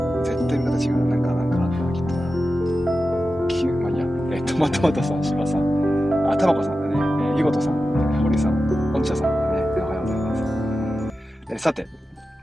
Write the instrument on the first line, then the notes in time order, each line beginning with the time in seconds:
grand piano
Already playing: E2 B2 D4 G4 B4 E5
0.14 G4
0.40 B2
0.68 D4
0.95 B2
1.23 D4
1.51 F2
1.79 C3
2.07 C4
2.34 F4
2.61 A4
2.87 E5
3.12 A4
3.39 F4
3.66 C3
3.93 C4
4.19 C3
4.45 C4
4.72 G2
4.99 D3
5.25 B3
5.53 D4
5.83 G4
6.11 E5
6.38 G4
6.67 D4
6.94 D3 B5 D6
7.01 G6
7.19 B3
7.43 D3
7.70 B3
7.95 D2
8.19 A2
8.45 C4
8.71 F#4
8.96 A4
9.24 E5
9.50 A4
9.77 F#4
10.03 A2
10.30 C4
10.57 A2
10.82 C4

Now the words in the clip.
絶対見方違うな。なんか、なんかあんな、きっとな。9、まあいいや。えー、トマトマトさん、しまさん、あ、たまこさん、ね、えー、ゆごとさん、えー、堀さん、おんちゃさん、ね、おはようございます。えー、さて、